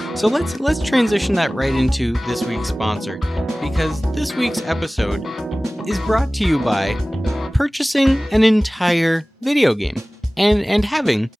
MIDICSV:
0, 0, Header, 1, 8, 480
1, 0, Start_track
1, 0, Key_signature, 4, "minor"
1, 0, Tempo, 539568
1, 1673, Time_signature, 4, 2, 24, 8
1, 10104, End_track
2, 0, Start_track
2, 0, Title_t, "Overdriven electric guitar"
2, 0, Program_c, 0, 29
2, 0, Note_on_c, 0, 64, 73
2, 5, Note_on_c, 0, 66, 79
2, 15, Note_on_c, 0, 71, 90
2, 179, Note_off_c, 0, 64, 0
2, 183, Note_off_c, 0, 66, 0
2, 188, Note_off_c, 0, 71, 0
2, 238, Note_on_c, 0, 64, 90
2, 249, Note_on_c, 0, 66, 103
2, 257, Note_on_c, 0, 71, 101
2, 460, Note_off_c, 0, 64, 0
2, 465, Note_off_c, 0, 66, 0
2, 469, Note_off_c, 0, 71, 0
2, 846, Note_on_c, 0, 71, 75
2, 855, Note_on_c, 0, 66, 62
2, 863, Note_on_c, 0, 64, 68
2, 951, Note_off_c, 0, 64, 0
2, 955, Note_off_c, 0, 66, 0
2, 962, Note_off_c, 0, 71, 0
2, 1438, Note_on_c, 0, 64, 84
2, 1446, Note_on_c, 0, 66, 85
2, 1456, Note_on_c, 0, 71, 107
2, 1557, Note_off_c, 0, 71, 0
2, 1568, Note_off_c, 0, 66, 0
2, 1573, Note_off_c, 0, 64, 0
2, 1913, Note_on_c, 0, 64, 89
2, 1922, Note_on_c, 0, 66, 83
2, 1927, Note_on_c, 0, 71, 97
2, 2050, Note_off_c, 0, 64, 0
2, 2055, Note_off_c, 0, 66, 0
2, 2057, Note_off_c, 0, 71, 0
2, 2151, Note_on_c, 0, 64, 97
2, 2160, Note_on_c, 0, 66, 88
2, 2168, Note_on_c, 0, 71, 93
2, 2373, Note_off_c, 0, 64, 0
2, 2377, Note_off_c, 0, 66, 0
2, 2381, Note_off_c, 0, 71, 0
2, 2864, Note_on_c, 0, 64, 95
2, 2878, Note_on_c, 0, 66, 94
2, 2882, Note_on_c, 0, 71, 93
2, 2983, Note_off_c, 0, 71, 0
2, 2993, Note_off_c, 0, 66, 0
2, 3004, Note_off_c, 0, 64, 0
2, 3102, Note_on_c, 0, 64, 90
2, 3115, Note_on_c, 0, 66, 112
2, 3122, Note_on_c, 0, 71, 103
2, 3219, Note_off_c, 0, 71, 0
2, 3230, Note_off_c, 0, 66, 0
2, 3243, Note_off_c, 0, 64, 0
2, 3343, Note_on_c, 0, 64, 73
2, 3351, Note_on_c, 0, 66, 77
2, 3359, Note_on_c, 0, 71, 76
2, 3454, Note_off_c, 0, 64, 0
2, 3458, Note_off_c, 0, 66, 0
2, 3461, Note_off_c, 0, 71, 0
2, 3824, Note_on_c, 0, 64, 81
2, 3832, Note_on_c, 0, 66, 93
2, 3840, Note_on_c, 0, 71, 91
2, 4005, Note_off_c, 0, 64, 0
2, 4010, Note_off_c, 0, 66, 0
2, 4014, Note_off_c, 0, 71, 0
2, 4068, Note_on_c, 0, 64, 93
2, 4076, Note_on_c, 0, 66, 89
2, 4081, Note_on_c, 0, 71, 94
2, 4287, Note_off_c, 0, 64, 0
2, 4291, Note_off_c, 0, 66, 0
2, 4294, Note_off_c, 0, 71, 0
2, 4669, Note_on_c, 0, 71, 70
2, 4678, Note_on_c, 0, 66, 78
2, 4685, Note_on_c, 0, 64, 60
2, 4774, Note_off_c, 0, 64, 0
2, 4781, Note_off_c, 0, 66, 0
2, 4787, Note_off_c, 0, 71, 0
2, 5254, Note_on_c, 0, 64, 84
2, 5263, Note_on_c, 0, 66, 106
2, 5272, Note_on_c, 0, 71, 97
2, 5367, Note_off_c, 0, 71, 0
2, 5378, Note_off_c, 0, 66, 0
2, 5395, Note_off_c, 0, 64, 0
2, 5729, Note_on_c, 0, 64, 88
2, 5740, Note_on_c, 0, 66, 86
2, 5745, Note_on_c, 0, 71, 81
2, 5916, Note_off_c, 0, 64, 0
2, 5921, Note_off_c, 0, 66, 0
2, 5924, Note_off_c, 0, 71, 0
2, 5974, Note_on_c, 0, 64, 80
2, 5982, Note_on_c, 0, 66, 85
2, 5992, Note_on_c, 0, 71, 98
2, 6199, Note_off_c, 0, 64, 0
2, 6203, Note_off_c, 0, 66, 0
2, 6208, Note_off_c, 0, 71, 0
2, 6446, Note_on_c, 0, 71, 100
2, 6455, Note_on_c, 0, 66, 103
2, 6466, Note_on_c, 0, 64, 95
2, 6618, Note_off_c, 0, 71, 0
2, 6623, Note_off_c, 0, 66, 0
2, 6629, Note_off_c, 0, 64, 0
2, 7166, Note_on_c, 0, 64, 96
2, 7174, Note_on_c, 0, 66, 97
2, 7182, Note_on_c, 0, 71, 110
2, 7339, Note_off_c, 0, 64, 0
2, 7343, Note_off_c, 0, 66, 0
2, 7348, Note_off_c, 0, 71, 0
2, 10104, End_track
3, 0, Start_track
3, 0, Title_t, "Tine electric piano"
3, 0, Program_c, 1, 4
3, 0, Note_on_c, 1, 52, 87
3, 0, Note_on_c, 1, 54, 88
3, 0, Note_on_c, 1, 59, 85
3, 0, Note_on_c, 1, 64, 99
3, 391, Note_off_c, 1, 52, 0
3, 392, Note_off_c, 1, 54, 0
3, 392, Note_off_c, 1, 59, 0
3, 392, Note_off_c, 1, 64, 0
3, 605, Note_on_c, 1, 52, 89
3, 605, Note_on_c, 1, 54, 84
3, 607, Note_on_c, 1, 59, 81
3, 607, Note_on_c, 1, 63, 98
3, 871, Note_off_c, 1, 52, 0
3, 871, Note_off_c, 1, 54, 0
3, 872, Note_off_c, 1, 59, 0
3, 872, Note_off_c, 1, 63, 0
3, 957, Note_on_c, 1, 52, 87
3, 958, Note_on_c, 1, 54, 78
3, 958, Note_on_c, 1, 61, 93
3, 959, Note_on_c, 1, 59, 82
3, 1670, Note_off_c, 1, 52, 0
3, 1671, Note_off_c, 1, 54, 0
3, 1671, Note_off_c, 1, 59, 0
3, 1671, Note_off_c, 1, 61, 0
3, 2041, Note_on_c, 1, 52, 87
3, 2041, Note_on_c, 1, 66, 101
3, 2042, Note_on_c, 1, 54, 91
3, 2043, Note_on_c, 1, 59, 86
3, 2306, Note_off_c, 1, 52, 0
3, 2306, Note_off_c, 1, 54, 0
3, 2306, Note_off_c, 1, 66, 0
3, 2307, Note_off_c, 1, 59, 0
3, 2392, Note_on_c, 1, 52, 82
3, 2392, Note_on_c, 1, 68, 73
3, 2394, Note_on_c, 1, 54, 71
3, 2394, Note_on_c, 1, 59, 75
3, 2395, Note_on_c, 1, 63, 87
3, 2614, Note_off_c, 1, 68, 0
3, 2635, Note_on_c, 1, 71, 75
3, 2839, Note_off_c, 1, 52, 0
3, 2840, Note_off_c, 1, 54, 0
3, 2840, Note_off_c, 1, 59, 0
3, 2841, Note_off_c, 1, 63, 0
3, 2973, Note_off_c, 1, 71, 0
3, 2996, Note_on_c, 1, 52, 99
3, 2997, Note_on_c, 1, 54, 94
3, 2997, Note_on_c, 1, 63, 87
3, 2997, Note_on_c, 1, 71, 67
3, 2998, Note_on_c, 1, 59, 100
3, 3050, Note_off_c, 1, 63, 0
3, 3054, Note_on_c, 1, 64, 108
3, 3101, Note_off_c, 1, 71, 0
3, 3110, Note_on_c, 1, 73, 67
3, 3440, Note_off_c, 1, 52, 0
3, 3440, Note_off_c, 1, 54, 0
3, 3441, Note_off_c, 1, 59, 0
3, 3469, Note_off_c, 1, 64, 0
3, 3554, Note_off_c, 1, 73, 0
3, 3587, Note_on_c, 1, 52, 89
3, 3587, Note_on_c, 1, 54, 93
3, 3588, Note_on_c, 1, 59, 80
3, 3588, Note_on_c, 1, 63, 94
3, 4216, Note_off_c, 1, 54, 0
3, 4217, Note_off_c, 1, 52, 0
3, 4217, Note_off_c, 1, 59, 0
3, 4217, Note_off_c, 1, 63, 0
3, 4433, Note_on_c, 1, 52, 92
3, 4434, Note_on_c, 1, 54, 82
3, 4434, Note_on_c, 1, 59, 81
3, 4435, Note_on_c, 1, 63, 97
3, 4698, Note_off_c, 1, 52, 0
3, 4698, Note_off_c, 1, 54, 0
3, 4698, Note_off_c, 1, 59, 0
3, 4699, Note_off_c, 1, 63, 0
3, 4786, Note_on_c, 1, 54, 85
3, 4786, Note_on_c, 1, 59, 83
3, 4786, Note_on_c, 1, 63, 110
3, 4787, Note_on_c, 1, 52, 86
3, 5499, Note_off_c, 1, 52, 0
3, 5499, Note_off_c, 1, 54, 0
3, 5499, Note_off_c, 1, 59, 0
3, 5499, Note_off_c, 1, 63, 0
3, 5871, Note_on_c, 1, 52, 91
3, 5872, Note_on_c, 1, 54, 78
3, 5873, Note_on_c, 1, 59, 84
3, 5875, Note_on_c, 1, 63, 93
3, 6136, Note_off_c, 1, 52, 0
3, 6137, Note_off_c, 1, 54, 0
3, 6137, Note_off_c, 1, 59, 0
3, 6138, Note_off_c, 1, 63, 0
3, 6224, Note_on_c, 1, 52, 79
3, 6225, Note_on_c, 1, 54, 70
3, 6226, Note_on_c, 1, 59, 73
3, 6226, Note_on_c, 1, 63, 66
3, 6283, Note_on_c, 1, 64, 91
3, 6284, Note_off_c, 1, 63, 0
3, 6456, Note_off_c, 1, 54, 0
3, 6459, Note_off_c, 1, 52, 0
3, 6459, Note_off_c, 1, 59, 0
3, 6467, Note_on_c, 1, 54, 105
3, 6468, Note_on_c, 1, 63, 112
3, 6469, Note_on_c, 1, 52, 106
3, 6470, Note_on_c, 1, 59, 94
3, 6492, Note_off_c, 1, 64, 0
3, 6527, Note_on_c, 1, 64, 103
3, 6630, Note_off_c, 1, 54, 0
3, 6631, Note_off_c, 1, 52, 0
3, 6631, Note_off_c, 1, 63, 0
3, 6632, Note_off_c, 1, 59, 0
3, 6665, Note_off_c, 1, 64, 0
3, 10104, End_track
4, 0, Start_track
4, 0, Title_t, "Clean electric guitar"
4, 0, Program_c, 2, 27
4, 127, Note_on_c, 2, 59, 70
4, 210, Note_off_c, 2, 59, 0
4, 370, Note_on_c, 2, 56, 79
4, 452, Note_off_c, 2, 56, 0
4, 603, Note_on_c, 2, 54, 61
4, 687, Note_off_c, 2, 54, 0
4, 718, Note_on_c, 2, 56, 86
4, 812, Note_off_c, 2, 56, 0
4, 1086, Note_on_c, 2, 54, 65
4, 1168, Note_off_c, 2, 54, 0
4, 1324, Note_on_c, 2, 56, 80
4, 1407, Note_off_c, 2, 56, 0
4, 1566, Note_on_c, 2, 56, 74
4, 1648, Note_off_c, 2, 56, 0
4, 1678, Note_on_c, 2, 61, 86
4, 1771, Note_off_c, 2, 61, 0
4, 2044, Note_on_c, 2, 59, 81
4, 2126, Note_off_c, 2, 59, 0
4, 2275, Note_on_c, 2, 56, 71
4, 2360, Note_off_c, 2, 56, 0
4, 2520, Note_on_c, 2, 54, 70
4, 2603, Note_off_c, 2, 54, 0
4, 2632, Note_on_c, 2, 56, 92
4, 2726, Note_off_c, 2, 56, 0
4, 3001, Note_on_c, 2, 54, 64
4, 3083, Note_off_c, 2, 54, 0
4, 3236, Note_on_c, 2, 56, 77
4, 3319, Note_off_c, 2, 56, 0
4, 3477, Note_on_c, 2, 56, 66
4, 3560, Note_off_c, 2, 56, 0
4, 3595, Note_on_c, 2, 61, 77
4, 3686, Note_off_c, 2, 61, 0
4, 3959, Note_on_c, 2, 59, 70
4, 4040, Note_off_c, 2, 59, 0
4, 4196, Note_on_c, 2, 56, 73
4, 4278, Note_off_c, 2, 56, 0
4, 4441, Note_on_c, 2, 54, 69
4, 4521, Note_off_c, 2, 54, 0
4, 4553, Note_on_c, 2, 56, 81
4, 4644, Note_off_c, 2, 56, 0
4, 4918, Note_on_c, 2, 54, 67
4, 4998, Note_off_c, 2, 54, 0
4, 5154, Note_on_c, 2, 56, 79
4, 5236, Note_off_c, 2, 56, 0
4, 5393, Note_on_c, 2, 56, 68
4, 5475, Note_off_c, 2, 56, 0
4, 5508, Note_on_c, 2, 61, 83
4, 5600, Note_off_c, 2, 61, 0
4, 5868, Note_on_c, 2, 59, 74
4, 5952, Note_off_c, 2, 59, 0
4, 6109, Note_on_c, 2, 56, 78
4, 6193, Note_off_c, 2, 56, 0
4, 6354, Note_on_c, 2, 54, 70
4, 6436, Note_off_c, 2, 54, 0
4, 10104, End_track
5, 0, Start_track
5, 0, Title_t, "Analog synth bass"
5, 0, Program_c, 3, 38
5, 123, Note_on_c, 3, 40, 50
5, 169, Note_off_c, 3, 40, 0
5, 358, Note_on_c, 3, 40, 89
5, 452, Note_off_c, 3, 40, 0
5, 606, Note_on_c, 3, 35, 88
5, 696, Note_off_c, 3, 35, 0
5, 951, Note_on_c, 3, 37, 48
5, 1003, Note_off_c, 3, 37, 0
5, 1078, Note_on_c, 3, 37, 97
5, 1170, Note_off_c, 3, 37, 0
5, 1432, Note_on_c, 3, 35, 95
5, 1535, Note_off_c, 3, 35, 0
5, 1556, Note_on_c, 3, 36, 84
5, 1649, Note_off_c, 3, 36, 0
5, 1674, Note_on_c, 3, 37, 103
5, 1867, Note_off_c, 3, 37, 0
5, 2039, Note_on_c, 3, 35, 48
5, 2084, Note_off_c, 3, 35, 0
5, 2279, Note_on_c, 3, 35, 92
5, 2369, Note_off_c, 3, 35, 0
5, 2515, Note_on_c, 3, 42, 85
5, 2607, Note_off_c, 3, 42, 0
5, 2870, Note_on_c, 3, 40, 83
5, 3062, Note_off_c, 3, 40, 0
5, 3240, Note_on_c, 3, 37, 92
5, 3328, Note_off_c, 3, 37, 0
5, 3344, Note_on_c, 3, 35, 100
5, 3447, Note_off_c, 3, 35, 0
5, 3477, Note_on_c, 3, 36, 89
5, 3566, Note_off_c, 3, 36, 0
5, 3590, Note_on_c, 3, 37, 108
5, 3781, Note_off_c, 3, 37, 0
5, 3955, Note_on_c, 3, 40, 51
5, 3999, Note_off_c, 3, 40, 0
5, 4192, Note_on_c, 3, 40, 90
5, 4283, Note_off_c, 3, 40, 0
5, 4432, Note_on_c, 3, 35, 101
5, 4522, Note_off_c, 3, 35, 0
5, 4788, Note_on_c, 3, 37, 47
5, 4837, Note_off_c, 3, 37, 0
5, 4908, Note_on_c, 3, 37, 83
5, 4999, Note_off_c, 3, 37, 0
5, 5263, Note_on_c, 3, 35, 83
5, 5365, Note_off_c, 3, 35, 0
5, 5391, Note_on_c, 3, 36, 94
5, 5481, Note_off_c, 3, 36, 0
5, 5503, Note_on_c, 3, 37, 101
5, 5695, Note_off_c, 3, 37, 0
5, 5871, Note_on_c, 3, 35, 52
5, 5915, Note_off_c, 3, 35, 0
5, 6109, Note_on_c, 3, 35, 93
5, 6199, Note_off_c, 3, 35, 0
5, 6346, Note_on_c, 3, 42, 98
5, 6438, Note_off_c, 3, 42, 0
5, 6461, Note_on_c, 3, 37, 93
5, 6626, Note_off_c, 3, 37, 0
5, 7180, Note_on_c, 3, 37, 108
5, 7346, Note_off_c, 3, 37, 0
5, 10104, End_track
6, 0, Start_track
6, 0, Title_t, "Muted clean electric guitar strokes"
6, 1, Note_on_c, 9, 29, 45
6, 90, Note_off_c, 9, 29, 0
6, 479, Note_on_c, 9, 29, 42
6, 568, Note_off_c, 9, 29, 0
6, 959, Note_on_c, 9, 29, 45
6, 1048, Note_off_c, 9, 29, 0
6, 1438, Note_on_c, 9, 29, 43
6, 1527, Note_off_c, 9, 29, 0
6, 1918, Note_on_c, 9, 29, 42
6, 2007, Note_off_c, 9, 29, 0
6, 2393, Note_on_c, 9, 29, 42
6, 2482, Note_off_c, 9, 29, 0
6, 2873, Note_on_c, 9, 29, 45
6, 2962, Note_off_c, 9, 29, 0
6, 3352, Note_on_c, 9, 29, 50
6, 3441, Note_off_c, 9, 29, 0
6, 3833, Note_on_c, 9, 29, 44
6, 3922, Note_off_c, 9, 29, 0
6, 4311, Note_on_c, 9, 29, 41
6, 4400, Note_off_c, 9, 29, 0
6, 4792, Note_on_c, 9, 29, 43
6, 4881, Note_off_c, 9, 29, 0
6, 5266, Note_on_c, 9, 29, 49
6, 5355, Note_off_c, 9, 29, 0
6, 5744, Note_on_c, 9, 29, 39
6, 5833, Note_off_c, 9, 29, 0
6, 6226, Note_on_c, 9, 29, 48
6, 6315, Note_off_c, 9, 29, 0
6, 10104, End_track
7, 0, Start_track
7, 0, Title_t, "Muted overdriven electric guitar strokes"
7, 475, Note_on_c, 9, 29, 42
7, 564, Note_off_c, 9, 29, 0
7, 613, Note_on_c, 9, 29, 54
7, 702, Note_off_c, 9, 29, 0
7, 720, Note_on_c, 9, 29, 42
7, 809, Note_off_c, 9, 29, 0
7, 962, Note_on_c, 9, 29, 37
7, 1051, Note_off_c, 9, 29, 0
7, 1090, Note_on_c, 9, 29, 57
7, 1179, Note_off_c, 9, 29, 0
7, 1329, Note_on_c, 9, 29, 49
7, 1418, Note_off_c, 9, 29, 0
7, 1567, Note_on_c, 9, 29, 37
7, 1656, Note_off_c, 9, 29, 0
7, 2389, Note_on_c, 9, 29, 41
7, 2478, Note_off_c, 9, 29, 0
7, 2525, Note_on_c, 9, 29, 47
7, 2614, Note_off_c, 9, 29, 0
7, 2633, Note_on_c, 9, 29, 40
7, 2722, Note_off_c, 9, 29, 0
7, 2755, Note_on_c, 9, 29, 51
7, 2844, Note_off_c, 9, 29, 0
7, 2994, Note_on_c, 9, 29, 57
7, 3083, Note_off_c, 9, 29, 0
7, 3230, Note_on_c, 9, 29, 40
7, 3319, Note_off_c, 9, 29, 0
7, 3475, Note_on_c, 9, 29, 38
7, 3564, Note_off_c, 9, 29, 0
7, 4303, Note_on_c, 9, 29, 47
7, 4392, Note_off_c, 9, 29, 0
7, 4433, Note_on_c, 9, 29, 48
7, 4522, Note_off_c, 9, 29, 0
7, 4542, Note_on_c, 9, 29, 50
7, 4631, Note_off_c, 9, 29, 0
7, 4785, Note_on_c, 9, 29, 45
7, 4874, Note_off_c, 9, 29, 0
7, 4909, Note_on_c, 9, 29, 46
7, 4998, Note_off_c, 9, 29, 0
7, 5151, Note_on_c, 9, 29, 58
7, 5239, Note_off_c, 9, 29, 0
7, 5378, Note_on_c, 9, 29, 39
7, 5467, Note_off_c, 9, 29, 0
7, 6213, Note_on_c, 9, 29, 47
7, 6301, Note_off_c, 9, 29, 0
7, 6341, Note_on_c, 9, 29, 53
7, 6430, Note_off_c, 9, 29, 0
7, 10104, End_track
8, 0, Start_track
8, 0, Title_t, "Drums"
8, 0, Note_on_c, 9, 42, 75
8, 88, Note_off_c, 9, 42, 0
8, 135, Note_on_c, 9, 38, 36
8, 224, Note_off_c, 9, 38, 0
8, 233, Note_on_c, 9, 38, 120
8, 235, Note_on_c, 9, 42, 96
8, 322, Note_off_c, 9, 38, 0
8, 324, Note_off_c, 9, 42, 0
8, 479, Note_on_c, 9, 42, 81
8, 568, Note_off_c, 9, 42, 0
8, 604, Note_on_c, 9, 36, 110
8, 693, Note_off_c, 9, 36, 0
8, 717, Note_on_c, 9, 42, 83
8, 721, Note_on_c, 9, 36, 87
8, 806, Note_off_c, 9, 42, 0
8, 810, Note_off_c, 9, 36, 0
8, 959, Note_on_c, 9, 42, 67
8, 1048, Note_off_c, 9, 42, 0
8, 1191, Note_on_c, 9, 38, 127
8, 1194, Note_on_c, 9, 42, 105
8, 1280, Note_off_c, 9, 38, 0
8, 1283, Note_off_c, 9, 42, 0
8, 1436, Note_on_c, 9, 46, 101
8, 1525, Note_off_c, 9, 46, 0
8, 1569, Note_on_c, 9, 38, 35
8, 1658, Note_off_c, 9, 38, 0
8, 1671, Note_on_c, 9, 42, 90
8, 1674, Note_on_c, 9, 36, 104
8, 1760, Note_off_c, 9, 42, 0
8, 1763, Note_off_c, 9, 36, 0
8, 1910, Note_on_c, 9, 36, 91
8, 1912, Note_on_c, 9, 42, 70
8, 1999, Note_off_c, 9, 36, 0
8, 2001, Note_off_c, 9, 42, 0
8, 2049, Note_on_c, 9, 38, 34
8, 2138, Note_off_c, 9, 38, 0
8, 2147, Note_on_c, 9, 38, 116
8, 2148, Note_on_c, 9, 42, 105
8, 2235, Note_off_c, 9, 38, 0
8, 2237, Note_off_c, 9, 42, 0
8, 2389, Note_on_c, 9, 36, 89
8, 2393, Note_on_c, 9, 42, 74
8, 2478, Note_off_c, 9, 36, 0
8, 2482, Note_off_c, 9, 42, 0
8, 2627, Note_on_c, 9, 42, 78
8, 2716, Note_off_c, 9, 42, 0
8, 2868, Note_on_c, 9, 42, 69
8, 2869, Note_on_c, 9, 36, 85
8, 2957, Note_off_c, 9, 42, 0
8, 2958, Note_off_c, 9, 36, 0
8, 2996, Note_on_c, 9, 36, 72
8, 3085, Note_off_c, 9, 36, 0
8, 3101, Note_on_c, 9, 38, 127
8, 3104, Note_on_c, 9, 42, 104
8, 3190, Note_off_c, 9, 38, 0
8, 3193, Note_off_c, 9, 42, 0
8, 3239, Note_on_c, 9, 38, 37
8, 3328, Note_off_c, 9, 38, 0
8, 3345, Note_on_c, 9, 36, 103
8, 3348, Note_on_c, 9, 46, 90
8, 3434, Note_off_c, 9, 36, 0
8, 3437, Note_off_c, 9, 46, 0
8, 3483, Note_on_c, 9, 38, 35
8, 3572, Note_off_c, 9, 38, 0
8, 3589, Note_on_c, 9, 36, 99
8, 3589, Note_on_c, 9, 42, 101
8, 3678, Note_off_c, 9, 36, 0
8, 3678, Note_off_c, 9, 42, 0
8, 3826, Note_on_c, 9, 42, 71
8, 3915, Note_off_c, 9, 42, 0
8, 3963, Note_on_c, 9, 38, 38
8, 4052, Note_off_c, 9, 38, 0
8, 4063, Note_on_c, 9, 38, 118
8, 4064, Note_on_c, 9, 42, 90
8, 4152, Note_off_c, 9, 38, 0
8, 4153, Note_off_c, 9, 42, 0
8, 4308, Note_on_c, 9, 42, 76
8, 4397, Note_off_c, 9, 42, 0
8, 4431, Note_on_c, 9, 36, 106
8, 4520, Note_off_c, 9, 36, 0
8, 4545, Note_on_c, 9, 42, 76
8, 4548, Note_on_c, 9, 36, 82
8, 4634, Note_off_c, 9, 42, 0
8, 4637, Note_off_c, 9, 36, 0
8, 4788, Note_on_c, 9, 42, 68
8, 4877, Note_off_c, 9, 42, 0
8, 5021, Note_on_c, 9, 38, 124
8, 5024, Note_on_c, 9, 42, 105
8, 5110, Note_off_c, 9, 38, 0
8, 5113, Note_off_c, 9, 42, 0
8, 5263, Note_on_c, 9, 46, 93
8, 5352, Note_off_c, 9, 46, 0
8, 5402, Note_on_c, 9, 38, 33
8, 5491, Note_off_c, 9, 38, 0
8, 5498, Note_on_c, 9, 42, 93
8, 5502, Note_on_c, 9, 36, 112
8, 5587, Note_off_c, 9, 42, 0
8, 5591, Note_off_c, 9, 36, 0
8, 5738, Note_on_c, 9, 42, 70
8, 5739, Note_on_c, 9, 36, 109
8, 5827, Note_off_c, 9, 42, 0
8, 5828, Note_off_c, 9, 36, 0
8, 5879, Note_on_c, 9, 38, 38
8, 5968, Note_off_c, 9, 38, 0
8, 5976, Note_on_c, 9, 38, 105
8, 5978, Note_on_c, 9, 42, 104
8, 6065, Note_off_c, 9, 38, 0
8, 6067, Note_off_c, 9, 42, 0
8, 6219, Note_on_c, 9, 36, 90
8, 6222, Note_on_c, 9, 42, 82
8, 6308, Note_off_c, 9, 36, 0
8, 6311, Note_off_c, 9, 42, 0
8, 6460, Note_on_c, 9, 36, 88
8, 6461, Note_on_c, 9, 49, 69
8, 6463, Note_on_c, 9, 38, 96
8, 6549, Note_off_c, 9, 36, 0
8, 6550, Note_off_c, 9, 49, 0
8, 6551, Note_off_c, 9, 38, 0
8, 7177, Note_on_c, 9, 49, 94
8, 7179, Note_on_c, 9, 38, 108
8, 7180, Note_on_c, 9, 36, 118
8, 7266, Note_off_c, 9, 49, 0
8, 7268, Note_off_c, 9, 38, 0
8, 7269, Note_off_c, 9, 36, 0
8, 7421, Note_on_c, 9, 42, 76
8, 7422, Note_on_c, 9, 36, 94
8, 7510, Note_off_c, 9, 42, 0
8, 7511, Note_off_c, 9, 36, 0
8, 7546, Note_on_c, 9, 42, 45
8, 7635, Note_off_c, 9, 42, 0
8, 7659, Note_on_c, 9, 36, 99
8, 7661, Note_on_c, 9, 42, 62
8, 7748, Note_off_c, 9, 36, 0
8, 7750, Note_off_c, 9, 42, 0
8, 7788, Note_on_c, 9, 42, 51
8, 7798, Note_on_c, 9, 38, 31
8, 7877, Note_off_c, 9, 42, 0
8, 7887, Note_off_c, 9, 38, 0
8, 7899, Note_on_c, 9, 38, 105
8, 7901, Note_on_c, 9, 42, 93
8, 7988, Note_off_c, 9, 38, 0
8, 7990, Note_off_c, 9, 42, 0
8, 8143, Note_on_c, 9, 42, 78
8, 8232, Note_off_c, 9, 42, 0
8, 8388, Note_on_c, 9, 42, 70
8, 8477, Note_off_c, 9, 42, 0
8, 8632, Note_on_c, 9, 42, 62
8, 8721, Note_off_c, 9, 42, 0
8, 8755, Note_on_c, 9, 36, 70
8, 8844, Note_off_c, 9, 36, 0
8, 8863, Note_on_c, 9, 38, 107
8, 8866, Note_on_c, 9, 42, 95
8, 8952, Note_off_c, 9, 38, 0
8, 8955, Note_off_c, 9, 42, 0
8, 8999, Note_on_c, 9, 38, 34
8, 9088, Note_off_c, 9, 38, 0
8, 9107, Note_on_c, 9, 36, 104
8, 9111, Note_on_c, 9, 42, 84
8, 9196, Note_off_c, 9, 36, 0
8, 9200, Note_off_c, 9, 42, 0
8, 9247, Note_on_c, 9, 38, 31
8, 9336, Note_off_c, 9, 38, 0
8, 9351, Note_on_c, 9, 42, 90
8, 9352, Note_on_c, 9, 36, 102
8, 9440, Note_off_c, 9, 42, 0
8, 9441, Note_off_c, 9, 36, 0
8, 9481, Note_on_c, 9, 42, 42
8, 9570, Note_off_c, 9, 42, 0
8, 9590, Note_on_c, 9, 42, 62
8, 9591, Note_on_c, 9, 36, 92
8, 9679, Note_off_c, 9, 42, 0
8, 9680, Note_off_c, 9, 36, 0
8, 9732, Note_on_c, 9, 38, 31
8, 9821, Note_off_c, 9, 38, 0
8, 9833, Note_on_c, 9, 38, 99
8, 9835, Note_on_c, 9, 42, 95
8, 9922, Note_off_c, 9, 38, 0
8, 9924, Note_off_c, 9, 42, 0
8, 10104, End_track
0, 0, End_of_file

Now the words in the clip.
So let's let's transition that right into this week's sponsor because this week's episode is brought to you by purchasing an entire video game and and having